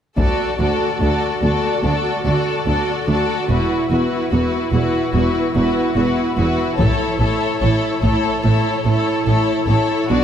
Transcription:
0.17 D2 F#4 A4 D5, taiko
0.59 D2 F#4 A4 D5
1.01 D2 F#4 A4 D5
1.43 D2 F#4 A4 D5
1.83 D2 F#4 A4 D5
2.25 D2 F#4 A4 D5
2.66 D2 F#4 A4 D5
3.08 D2 F#4 A4 D5
3.49 E1 E2 E4 F#4 B4
3.90 E1 E2 E4 F#4 B4
4.31 E1 E2 E4 F#4 B4
4.72 E1 E2 E4 F#4 B4
5.12 E1 E2 E4 F#4
5.17 B4
5.54 E1 E2 E4 F#4
5.59 B4
5.96 E1 E2 E4 F#4 B4
6.35 E1 E2 E4 F#4
6.40 B4
6.77 A1 A2 E4 A4 C#5, taiko
7.19 A1 A2 E4 A4 C#5
7.59 A1 A2 E4 A4 C#5
8.02 A1 A2 E4 A4 C#5, taiko
8.43 A1 A2 E4 A4 C#5
8.85 A1 A2 E4 A4 C#5
9.25 A1 A2 A4 C#5
9.30 E4
9.66 A1 A2 E4 A4 C#5
10.09 B1 B2 D4 F#4 D5

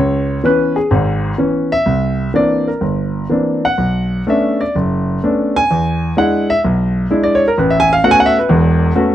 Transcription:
Already playing: C#2 C#5
0.44 E3 B3 C#4 B4
0.76 G#4
0.91 G#1 G#2
1.38 E3 B3 C#4
1.72 E5
1.86 C2
2.34 E3 A#3 C4 D4 D5
2.68 A#4
2.81 G1
3.30 E3 A#3 C4 D4
3.65 F#5
3.78 B1
4.27 A3 B3 C#4 D4 E5
4.61 D5
4.75 F#1
5.24 A3 B3 C#4 D4
5.56 G#5
5.71 E2
6.17 G#3 D4 E4 F#5
6.50 E5
6.65 B1
7.11 G#3 D4 E4
7.23 D5
7.35 C#5
7.48 A#4
7.58 A1 B4
7.70 E5
7.80 G#5
7.93 F5
8.04 A3 B3 C#4 F#4 F#5
8.11 G#5
8.20 F#5
8.26 E5
8.39 B4
8.49 E1 E2
8.95 A3 B3 C#4 F#4

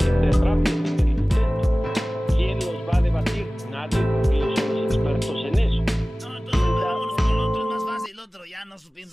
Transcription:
Already playing: A3 E4
0.00 E1 D3 E3 G3 B3 D4 G4 E5, closed hi-hat, shaker
0.32 E1, kick, closed hi-hat, high woodblock, shaker
0.66 snare, closed hi-hat, shaker
0.85 snare
0.98 kick, shaker
1.17 G1
1.30 A1 A2 C3 E3 A3 C4 E4 E5, kick, closed hi-hat, shaker
1.63 kick, shaker
1.84 A2 A3 C4 E4 E5
1.95 snare, closed hi-hat, shaker
2.28 A1, kick, shaker
2.29 shaker
2.61 closed hi-hat, shaker
2.92 A1, kick, shaker
3.26 snare, closed hi-hat, shaker
3.59 shaker
3.91 A1 A2 F3 A3 C4 E4 G4 E5, closed hi-hat, shaker
4.24 kick, shaker
4.40 A2 A3 C4 G4 E5
4.56 snare, closed hi-hat, shaker
4.88 A1, shaker
4.91 shaker
5.22 closed hi-hat, shaker
5.54 A1, kick, shaker
5.88 snare, closed hi-hat, shaker
6.20 shaker
6.52 A1 A2 C3 E3 A3 C4 E4 E5 C6, kick, snare, high woodblock
7.17 A1 A2 A3 C4 E4 E5 C6, kick, snare, high woodblock

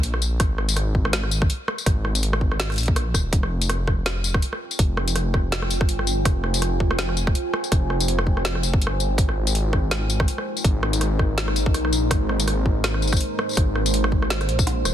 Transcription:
Already playing: A#1
0.03 closed hi-hat
0.14 cross-stick
0.22 tambourine
0.40 G#1, kick, cross-stick, closed hi-hat
0.58 cross-stick
0.69 closed hi-hat, tambourine
0.76 cross-stick, closed hi-hat
0.95 kick
1.05 cross-stick
1.13 snare, closed hi-hat
1.23 cross-stick
1.31 tambourine
1.42 kick, cross-stick
1.50 closed hi-hat
1.68 cross-stick
1.78 tambourine
1.86 G#1, kick, cross-stick, closed hi-hat
2.05 cross-stick
2.15 closed hi-hat, tambourine
2.23 closed hi-hat
2.33 cross-stick
2.41 kick
2.52 cross-stick
2.60 snare, closed hi-hat
2.70 cross-stick, closed hi-hat
2.72 closed hi-hat
2.74 closed hi-hat
2.76 A#1, closed hi-hat
2.78 closed hi-hat, tambourine
2.81 closed hi-hat
2.83 closed hi-hat
2.86 kick, closed hi-hat
2.96 cross-stick, closed hi-hat
3.14 D#1, kick, cross-stick, tambourine
3.33 F1 F4, kick, closed hi-hat
3.43 cross-stick
3.49 C5 G5
3.62 closed hi-hat, tambourine
3.69 cross-stick, closed hi-hat
3.88 kick, cross-stick
4.06 cross-stick, snare, closed hi-hat
4.24 tambourine
4.34 kick, cross-stick
4.39 G#5, closed hi-hat
4.53 cross-stick
4.71 tambourine
4.79 F1, kick, closed hi-hat
4.97 cross-stick
5.08 closed hi-hat, tambourine
5.16 cross-stick, closed hi-hat
5.34 kick, cross-stick
5.52 snare, closed hi-hat
5.62 cross-stick
5.71 closed hi-hat, tambourine
5.81 G1, kick, cross-stick
5.89 closed hi-hat
5.99 cross-stick
6.07 tambourine
6.25 F1, kick, cross-stick, closed hi-hat
6.44 cross-stick
6.54 closed hi-hat, tambourine
6.62 cross-stick, closed hi-hat
6.80 kick
6.91 cross-stick
6.99 snare, closed hi-hat
7.09 cross-stick
7.17 tambourine
7.27 kick, cross-stick
7.35 closed hi-hat
7.54 cross-stick
7.64 tambourine
7.72 F1, kick, cross-stick, closed hi-hat
7.90 cross-stick
8.00 closed hi-hat, tambourine
8.08 closed hi-hat
8.19 cross-stick
8.27 kick
8.37 cross-stick
8.45 snare, closed hi-hat
8.55 cross-stick
8.63 tambourine
8.73 G1, kick
8.82 closed hi-hat
8.87 cross-stick
9.00 tambourine
9.18 G#1 G#3, kick, closed hi-hat
9.29 cross-stick
9.47 D#4, closed hi-hat, tambourine
9.55 closed hi-hat
9.73 A#4, kick, cross-stick
9.91 cross-stick, snare, closed hi-hat
10.10 tambourine
10.20 kick, cross-stick
10.28 closed hi-hat
10.38 cross-stick
10.57 tambourine
10.64 G#1, kick, closed hi-hat
10.83 cross-stick
10.93 closed hi-hat, tambourine
11.01 cross-stick, closed hi-hat
11.19 kick, cross-stick
11.38 snare, closed hi-hat
11.48 cross-stick
11.56 closed hi-hat, tambourine
11.66 A#1, kick
11.74 cross-stick, closed hi-hat
11.85 cross-stick
11.93 tambourine
12.11 G#1, kick, cross-stick, closed hi-hat
12.29 cross-stick
12.40 closed hi-hat, tambourine
12.48 cross-stick, closed hi-hat
12.66 kick
12.84 cross-stick, snare, closed hi-hat
12.94 cross-stick
13.02 tambourine
13.07 tambourine
13.13 kick, cross-stick, tambourine
13.16 tambourine
13.21 closed hi-hat
13.39 cross-stick
13.49 tambourine
13.51 tambourine
13.53 tambourine
13.55 G#1, kick, cross-stick, closed hi-hat, tambourine
13.76 cross-stick
13.86 closed hi-hat, tambourine
13.94 closed hi-hat
14.04 cross-stick
14.12 kick
14.22 cross-stick
14.30 snare, closed hi-hat
14.41 cross-stick, closed hi-hat
14.49 A#1, closed hi-hat
14.59 kick, tambourine
14.67 cross-stick, closed hi-hat
14.85 D#1, cross-stick, tambourine

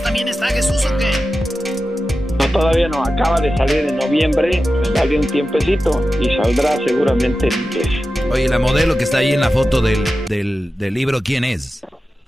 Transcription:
Already playing: G3 C4 F4 A#4 C5 D5
0.05 G1, closed hi-hat, struck metal
0.18 closed hi-hat
0.38 closed hi-hat
0.49 G1 D5, closed hi-hat, struck metal
0.69 kick, closed hi-hat
0.82 C5, closed hi-hat, struck metal
1.01 closed hi-hat
1.13 clap, closed hi-hat
1.33 kick, closed hi-hat, struck metal
1.41 kick
1.45 A#4, closed hi-hat
1.50 closed hi-hat
1.55 closed hi-hat
1.60 closed hi-hat
1.65 closed hi-hat, struck metal
1.68 closed hi-hat
1.71 closed hi-hat
1.74 closed hi-hat
1.77 closed hi-hat
1.97 closed hi-hat
2.09 G1, kick, closed hi-hat, struck metal
2.29 A#1, closed hi-hat
2.41 clap, closed hi-hat, struck metal
2.61 closed hi-hat
2.73 F1, kick, closed hi-hat
2.93 closed hi-hat, struck metal
3.05 G1 F5, closed hi-hat
3.25 closed hi-hat, struck metal
3.37 closed hi-hat
3.57 kick, closed hi-hat
3.69 D5, clap, struck metal
3.89 closed hi-hat
4.01 struck metal
4.20 kick, closed hi-hat
4.33 C5, closed hi-hat
4.52 C2, closed hi-hat, struck metal
4.65 A#4, closed hi-hat
4.84 F1, closed hi-hat, struck metal
4.96 kick, clap, closed hi-hat
5.16 G1
5.22 struck metal
5.29 closed hi-hat
5.48 closed hi-hat
5.60 G1, kick, closed hi-hat, struck metal
5.80 closed hi-hat
5.83 closed hi-hat
5.86 closed hi-hat
5.89 closed hi-hat
5.92 A#4, closed hi-hat
5.97 closed hi-hat
6.02 closed hi-hat
6.07 closed hi-hat
6.12 closed hi-hat, struck metal
6.24 C5, closed hi-hat
6.44 kick, closed hi-hat, struck metal
6.47 struck metal
6.50 struck metal
6.53 A#4, closed hi-hat, struck metal
6.56 closed hi-hat, struck metal
6.61 closed hi-hat, struck metal
6.65 closed hi-hat, struck metal
6.68 closed hi-hat
6.70 closed hi-hat, struck metal
6.73 closed hi-hat
6.76 closed hi-hat
6.88 closed hi-hat, struck metal
7.08 kick, closed hi-hat
7.20 G1, closed hi-hat, struck metal
7.40 A#1, closed hi-hat
7.52 clap, closed hi-hat
7.72 closed hi-hat, struck metal
7.80 F1, kick, closed hi-hat, struck metal
7.84 struck metal
7.90 struck metal
7.94 struck metal
8.04 closed hi-hat
8.16 F1 C5, closed hi-hat, struck metal
8.35 closed hi-hat, struck metal
8.48 closed hi-hat
8.67 closed hi-hat, struck metal
8.79 kick, clap, closed hi-hat
8.99 closed hi-hat
9.11 D5, closed hi-hat, struck metal
9.31 closed hi-hat
9.43 C5, kick, closed hi-hat, struck metal
9.58 A5
9.63 A1, closed hi-hat
9.75 A4, closed hi-hat
9.95 F1, closed hi-hat, struck metal
10.07 kick, clap, closed hi-hat

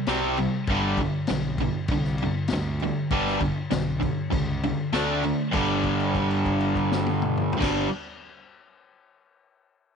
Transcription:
0.07 C2 C3 G3 C4, snare, crash
0.37 C3 G3, crash
0.67 G1 G2 D3, kick, crash
0.72 G3
0.97 G2 D3, kick, crash
1.27 B1 G2 D3, snare, crash
1.58 G2 D3, kick, crash
1.88 C2, kick, crash
1.92 G2 D3
2.04 snare
2.18 crash
2.23 G2 D3
2.48 D2, snare, crash
2.53 G2 D3
2.80 G2, crash
2.84 D3
3.11 G1 G2 D3 G3, kick, crash
3.27 snare
3.40 G2 D3, kick, crash
3.70 B1 G2 D3, snare, crash
4.00 G2 D3, kick, crash
4.30 C#2 G2 D3, kick, crash
4.63 G2 D3, crash
4.93 D2 D3 A3 D4, snare, crash
5.24 D3 A3, crash
5.52 G1 G2 D3, kick, crash
5.56 G3
5.84 kick, crash
6.00 crash
6.15 kick, crash
6.31 crash
6.45 kick, crash
6.61 crash
6.76 kick, crash
6.92 snare
7.06 high tom
7.22 mid tom
7.37 mid tom
7.53 floor tom
7.57 G1 G2 D3, kick
7.62 G3, snare, crash

